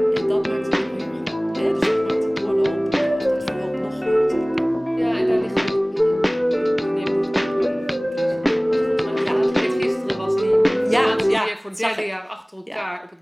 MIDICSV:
0, 0, Header, 1, 5, 480
1, 0, Start_track
1, 0, Tempo, 551471
1, 1111, Time_signature, 4, 2, 24, 8
1, 9909, End_track
2, 0, Start_track
2, 0, Title_t, "Soft synth lead"
2, 0, Program_c, 0, 80
2, 0, Note_on_c, 0, 69, 96
2, 168, Note_on_c, 0, 67, 94
2, 181, Note_off_c, 0, 69, 0
2, 880, Note_off_c, 0, 67, 0
2, 1140, Note_on_c, 0, 64, 88
2, 1350, Note_off_c, 0, 64, 0
2, 1366, Note_on_c, 0, 67, 92
2, 1616, Note_on_c, 0, 69, 94
2, 1629, Note_off_c, 0, 67, 0
2, 1844, Note_off_c, 0, 69, 0
2, 1856, Note_on_c, 0, 69, 85
2, 1958, Note_off_c, 0, 69, 0
2, 2099, Note_on_c, 0, 67, 105
2, 2532, Note_off_c, 0, 67, 0
2, 2577, Note_on_c, 0, 74, 116
2, 2819, Note_on_c, 0, 72, 101
2, 2832, Note_off_c, 0, 74, 0
2, 3285, Note_off_c, 0, 72, 0
2, 3525, Note_on_c, 0, 69, 106
2, 3742, Note_off_c, 0, 69, 0
2, 3763, Note_on_c, 0, 64, 102
2, 4442, Note_off_c, 0, 64, 0
2, 4500, Note_on_c, 0, 66, 86
2, 4710, Note_off_c, 0, 66, 0
2, 4738, Note_on_c, 0, 67, 92
2, 5172, Note_off_c, 0, 67, 0
2, 5211, Note_on_c, 0, 69, 93
2, 5425, Note_off_c, 0, 69, 0
2, 5681, Note_on_c, 0, 69, 94
2, 5916, Note_off_c, 0, 69, 0
2, 5928, Note_on_c, 0, 67, 89
2, 6143, Note_off_c, 0, 67, 0
2, 6167, Note_on_c, 0, 67, 89
2, 6644, Note_on_c, 0, 74, 90
2, 6657, Note_off_c, 0, 67, 0
2, 6879, Note_on_c, 0, 72, 102
2, 6892, Note_off_c, 0, 74, 0
2, 7354, Note_off_c, 0, 72, 0
2, 7382, Note_on_c, 0, 69, 98
2, 7850, Note_on_c, 0, 67, 102
2, 7863, Note_off_c, 0, 69, 0
2, 8328, Note_on_c, 0, 66, 89
2, 8341, Note_off_c, 0, 67, 0
2, 8567, Note_on_c, 0, 67, 102
2, 8580, Note_off_c, 0, 66, 0
2, 9042, Note_on_c, 0, 69, 104
2, 9055, Note_off_c, 0, 67, 0
2, 9288, Note_on_c, 0, 71, 98
2, 9301, Note_off_c, 0, 69, 0
2, 9539, Note_on_c, 0, 69, 88
2, 9552, Note_off_c, 0, 71, 0
2, 9764, Note_off_c, 0, 69, 0
2, 9770, Note_on_c, 0, 67, 108
2, 9909, Note_off_c, 0, 67, 0
2, 9909, End_track
3, 0, Start_track
3, 0, Title_t, "Clean electric guitar"
3, 0, Program_c, 1, 27
3, 0, Note_on_c, 1, 43, 71
3, 0, Note_on_c, 1, 52, 61
3, 0, Note_on_c, 1, 59, 58
3, 0, Note_on_c, 1, 60, 65
3, 145, Note_off_c, 1, 52, 0
3, 148, Note_on_c, 1, 52, 59
3, 391, Note_off_c, 1, 60, 0
3, 394, Note_on_c, 1, 60, 61
3, 634, Note_off_c, 1, 59, 0
3, 644, Note_on_c, 1, 59, 53
3, 874, Note_off_c, 1, 52, 0
3, 877, Note_on_c, 1, 52, 57
3, 1106, Note_off_c, 1, 43, 0
3, 1109, Note_on_c, 1, 45, 68
3, 1111, Note_off_c, 1, 60, 0
3, 1114, Note_on_c, 1, 64, 54
3, 1171, Note_off_c, 1, 59, 0
3, 1351, Note_on_c, 1, 60, 65
3, 1574, Note_off_c, 1, 64, 0
3, 1585, Note_on_c, 1, 64, 66
3, 1818, Note_off_c, 1, 60, 0
3, 1822, Note_on_c, 1, 60, 59
3, 2055, Note_off_c, 1, 52, 0
3, 2058, Note_on_c, 1, 55, 58
3, 2292, Note_off_c, 1, 64, 0
3, 2302, Note_on_c, 1, 64, 65
3, 2544, Note_off_c, 1, 60, 0
3, 2547, Note_on_c, 1, 60, 47
3, 2773, Note_off_c, 1, 55, 0
3, 2784, Note_on_c, 1, 55, 54
3, 3027, Note_off_c, 1, 64, 0
3, 3028, Note_on_c, 1, 50, 61
3, 3031, Note_off_c, 1, 45, 0
3, 3033, Note_on_c, 1, 66, 65
3, 3080, Note_off_c, 1, 55, 0
3, 3250, Note_off_c, 1, 60, 0
3, 3253, Note_on_c, 1, 60, 60
3, 3486, Note_off_c, 1, 66, 0
3, 3496, Note_on_c, 1, 66, 69
3, 3732, Note_off_c, 1, 60, 0
3, 3742, Note_on_c, 1, 60, 58
3, 3977, Note_off_c, 1, 50, 0
3, 3981, Note_on_c, 1, 48, 68
3, 4036, Note_off_c, 1, 66, 0
3, 4040, Note_off_c, 1, 60, 0
3, 4231, Note_on_c, 1, 64, 57
3, 4462, Note_on_c, 1, 59, 51
3, 4707, Note_on_c, 1, 55, 54
3, 4999, Note_off_c, 1, 48, 0
3, 5186, Note_off_c, 1, 55, 0
3, 5189, Note_on_c, 1, 52, 59
3, 5434, Note_off_c, 1, 59, 0
3, 5438, Note_on_c, 1, 59, 64
3, 5682, Note_off_c, 1, 64, 0
3, 5685, Note_on_c, 1, 62, 68
3, 5913, Note_off_c, 1, 52, 0
3, 5917, Note_on_c, 1, 52, 56
3, 6155, Note_off_c, 1, 59, 0
3, 6158, Note_on_c, 1, 59, 57
3, 6376, Note_off_c, 1, 62, 0
3, 6386, Note_on_c, 1, 62, 58
3, 6613, Note_off_c, 1, 59, 0
3, 6617, Note_on_c, 1, 59, 56
3, 6921, Note_off_c, 1, 62, 0
3, 7110, Note_off_c, 1, 52, 0
3, 7114, Note_on_c, 1, 52, 70
3, 7339, Note_off_c, 1, 59, 0
3, 7342, Note_on_c, 1, 59, 59
3, 7594, Note_on_c, 1, 60, 64
3, 7818, Note_off_c, 1, 52, 0
3, 7822, Note_on_c, 1, 52, 58
3, 8066, Note_off_c, 1, 59, 0
3, 8076, Note_on_c, 1, 59, 59
3, 8312, Note_off_c, 1, 60, 0
3, 8315, Note_on_c, 1, 60, 57
3, 8539, Note_off_c, 1, 59, 0
3, 8550, Note_on_c, 1, 59, 59
3, 8793, Note_on_c, 1, 45, 80
3, 8842, Note_off_c, 1, 59, 0
3, 9022, Note_off_c, 1, 52, 0
3, 9026, Note_on_c, 1, 55, 68
3, 9270, Note_off_c, 1, 60, 0
3, 9270, Note_on_c, 1, 60, 65
3, 9512, Note_on_c, 1, 64, 63
3, 9735, Note_off_c, 1, 55, 0
3, 9746, Note_on_c, 1, 55, 64
3, 9909, Note_off_c, 1, 45, 0
3, 9909, Note_off_c, 1, 55, 0
3, 9909, Note_off_c, 1, 60, 0
3, 9909, Note_off_c, 1, 64, 0
3, 9909, End_track
4, 0, Start_track
4, 0, Title_t, "Analog synth bass"
4, 0, Program_c, 2, 38
4, 0, Note_on_c, 2, 31, 97
4, 210, Note_off_c, 2, 31, 0
4, 392, Note_on_c, 2, 31, 91
4, 1077, Note_off_c, 2, 31, 0
4, 1106, Note_on_c, 2, 33, 112
4, 1690, Note_off_c, 2, 33, 0
4, 1824, Note_on_c, 2, 33, 92
4, 2125, Note_off_c, 2, 33, 0
4, 2310, Note_on_c, 2, 33, 95
4, 2694, Note_off_c, 2, 33, 0
4, 2788, Note_on_c, 2, 36, 93
4, 2982, Note_off_c, 2, 36, 0
4, 3033, Note_on_c, 2, 38, 114
4, 3614, Note_off_c, 2, 38, 0
4, 3756, Note_on_c, 2, 38, 90
4, 3946, Note_off_c, 2, 38, 0
4, 3987, Note_on_c, 2, 36, 90
4, 4094, Note_off_c, 2, 36, 0
4, 4127, Note_on_c, 2, 35, 83
4, 4212, Note_off_c, 2, 35, 0
4, 4359, Note_on_c, 2, 36, 77
4, 4552, Note_off_c, 2, 36, 0
4, 4607, Note_on_c, 2, 36, 81
4, 4692, Note_off_c, 2, 36, 0
4, 4716, Note_on_c, 2, 30, 84
4, 4906, Note_off_c, 2, 30, 0
4, 4947, Note_on_c, 2, 31, 113
4, 5140, Note_off_c, 2, 31, 0
4, 5321, Note_on_c, 2, 31, 87
4, 5600, Note_off_c, 2, 31, 0
4, 5666, Note_on_c, 2, 30, 100
4, 5966, Note_off_c, 2, 30, 0
4, 6154, Note_on_c, 2, 31, 81
4, 6344, Note_off_c, 2, 31, 0
4, 6385, Note_on_c, 2, 30, 88
4, 6579, Note_off_c, 2, 30, 0
4, 6623, Note_on_c, 2, 30, 92
4, 6818, Note_off_c, 2, 30, 0
4, 6871, Note_on_c, 2, 31, 112
4, 7062, Note_off_c, 2, 31, 0
4, 7234, Note_on_c, 2, 31, 75
4, 7515, Note_off_c, 2, 31, 0
4, 7581, Note_on_c, 2, 30, 87
4, 7882, Note_off_c, 2, 30, 0
4, 8070, Note_on_c, 2, 31, 101
4, 8454, Note_off_c, 2, 31, 0
4, 8790, Note_on_c, 2, 33, 104
4, 8982, Note_off_c, 2, 33, 0
4, 9162, Note_on_c, 2, 33, 93
4, 9439, Note_off_c, 2, 33, 0
4, 9507, Note_on_c, 2, 31, 87
4, 9805, Note_off_c, 2, 31, 0
4, 9909, End_track
5, 0, Start_track
5, 0, Title_t, "Drums"
5, 140, Note_on_c, 9, 42, 84
5, 146, Note_on_c, 9, 36, 89
5, 227, Note_off_c, 9, 42, 0
5, 233, Note_off_c, 9, 36, 0
5, 382, Note_on_c, 9, 42, 51
5, 393, Note_on_c, 9, 36, 84
5, 469, Note_off_c, 9, 42, 0
5, 480, Note_off_c, 9, 36, 0
5, 622, Note_on_c, 9, 42, 79
5, 638, Note_on_c, 9, 38, 100
5, 709, Note_off_c, 9, 42, 0
5, 725, Note_off_c, 9, 38, 0
5, 866, Note_on_c, 9, 42, 60
5, 953, Note_off_c, 9, 42, 0
5, 1101, Note_on_c, 9, 42, 97
5, 1107, Note_on_c, 9, 36, 123
5, 1188, Note_off_c, 9, 42, 0
5, 1194, Note_off_c, 9, 36, 0
5, 1347, Note_on_c, 9, 42, 61
5, 1434, Note_off_c, 9, 42, 0
5, 1588, Note_on_c, 9, 38, 100
5, 1589, Note_on_c, 9, 42, 74
5, 1675, Note_off_c, 9, 38, 0
5, 1676, Note_off_c, 9, 42, 0
5, 1826, Note_on_c, 9, 42, 60
5, 1827, Note_on_c, 9, 36, 68
5, 1913, Note_off_c, 9, 42, 0
5, 1914, Note_off_c, 9, 36, 0
5, 2057, Note_on_c, 9, 42, 83
5, 2065, Note_on_c, 9, 36, 95
5, 2144, Note_off_c, 9, 42, 0
5, 2152, Note_off_c, 9, 36, 0
5, 2301, Note_on_c, 9, 42, 55
5, 2313, Note_on_c, 9, 36, 84
5, 2388, Note_off_c, 9, 42, 0
5, 2400, Note_off_c, 9, 36, 0
5, 2542, Note_on_c, 9, 42, 80
5, 2557, Note_on_c, 9, 38, 95
5, 2629, Note_off_c, 9, 42, 0
5, 2644, Note_off_c, 9, 38, 0
5, 2786, Note_on_c, 9, 42, 60
5, 2874, Note_off_c, 9, 42, 0
5, 3028, Note_on_c, 9, 36, 121
5, 3116, Note_off_c, 9, 36, 0
5, 3985, Note_on_c, 9, 36, 89
5, 4072, Note_off_c, 9, 36, 0
5, 4845, Note_on_c, 9, 38, 88
5, 4932, Note_off_c, 9, 38, 0
5, 4940, Note_on_c, 9, 42, 99
5, 4946, Note_on_c, 9, 36, 118
5, 5027, Note_off_c, 9, 42, 0
5, 5033, Note_off_c, 9, 36, 0
5, 5193, Note_on_c, 9, 42, 52
5, 5280, Note_off_c, 9, 42, 0
5, 5432, Note_on_c, 9, 38, 111
5, 5434, Note_on_c, 9, 42, 72
5, 5519, Note_off_c, 9, 38, 0
5, 5521, Note_off_c, 9, 42, 0
5, 5666, Note_on_c, 9, 42, 56
5, 5753, Note_off_c, 9, 42, 0
5, 5793, Note_on_c, 9, 42, 51
5, 5880, Note_off_c, 9, 42, 0
5, 5903, Note_on_c, 9, 42, 84
5, 5906, Note_on_c, 9, 36, 85
5, 5990, Note_off_c, 9, 42, 0
5, 5993, Note_off_c, 9, 36, 0
5, 6145, Note_on_c, 9, 42, 53
5, 6154, Note_on_c, 9, 36, 79
5, 6232, Note_off_c, 9, 42, 0
5, 6241, Note_off_c, 9, 36, 0
5, 6296, Note_on_c, 9, 42, 44
5, 6384, Note_off_c, 9, 42, 0
5, 6389, Note_on_c, 9, 42, 84
5, 6404, Note_on_c, 9, 38, 95
5, 6476, Note_off_c, 9, 42, 0
5, 6491, Note_off_c, 9, 38, 0
5, 6635, Note_on_c, 9, 42, 58
5, 6722, Note_off_c, 9, 42, 0
5, 6870, Note_on_c, 9, 36, 118
5, 6873, Note_on_c, 9, 42, 98
5, 6957, Note_off_c, 9, 36, 0
5, 6960, Note_off_c, 9, 42, 0
5, 7117, Note_on_c, 9, 42, 61
5, 7204, Note_off_c, 9, 42, 0
5, 7361, Note_on_c, 9, 38, 114
5, 7363, Note_on_c, 9, 42, 68
5, 7448, Note_off_c, 9, 38, 0
5, 7450, Note_off_c, 9, 42, 0
5, 7596, Note_on_c, 9, 42, 60
5, 7683, Note_off_c, 9, 42, 0
5, 7823, Note_on_c, 9, 42, 86
5, 7827, Note_on_c, 9, 36, 86
5, 7910, Note_off_c, 9, 42, 0
5, 7914, Note_off_c, 9, 36, 0
5, 7974, Note_on_c, 9, 38, 36
5, 8059, Note_on_c, 9, 42, 65
5, 8061, Note_off_c, 9, 38, 0
5, 8073, Note_on_c, 9, 36, 84
5, 8146, Note_off_c, 9, 42, 0
5, 8160, Note_off_c, 9, 36, 0
5, 8209, Note_on_c, 9, 42, 49
5, 8296, Note_off_c, 9, 42, 0
5, 8308, Note_on_c, 9, 42, 76
5, 8323, Note_on_c, 9, 38, 100
5, 8395, Note_off_c, 9, 42, 0
5, 8410, Note_off_c, 9, 38, 0
5, 8551, Note_on_c, 9, 36, 86
5, 8551, Note_on_c, 9, 42, 58
5, 8638, Note_off_c, 9, 36, 0
5, 8638, Note_off_c, 9, 42, 0
5, 8790, Note_on_c, 9, 36, 120
5, 8791, Note_on_c, 9, 42, 92
5, 8877, Note_off_c, 9, 36, 0
5, 8878, Note_off_c, 9, 42, 0
5, 9034, Note_on_c, 9, 42, 62
5, 9121, Note_off_c, 9, 42, 0
5, 9269, Note_on_c, 9, 38, 109
5, 9271, Note_on_c, 9, 42, 75
5, 9356, Note_off_c, 9, 38, 0
5, 9358, Note_off_c, 9, 42, 0
5, 9505, Note_on_c, 9, 42, 62
5, 9592, Note_off_c, 9, 42, 0
5, 9633, Note_on_c, 9, 42, 55
5, 9720, Note_off_c, 9, 42, 0
5, 9738, Note_on_c, 9, 42, 87
5, 9745, Note_on_c, 9, 36, 102
5, 9825, Note_off_c, 9, 42, 0
5, 9832, Note_off_c, 9, 36, 0
5, 9909, End_track
0, 0, End_of_file